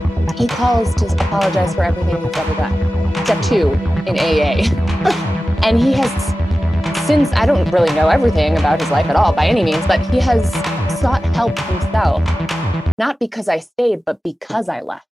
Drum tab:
CP |----x-----x-x---|----x------xx---|----x-----x-x---|----x------xx---|

CP |----x-----x-x---|----x------xx---|----x-----x-x---|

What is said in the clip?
He calls to apologize for everything he's ever done. Step two in AA. and he has since, I don't really know everything about his life at all by any means, but he has sought help himself, not because I stayed, but because I left.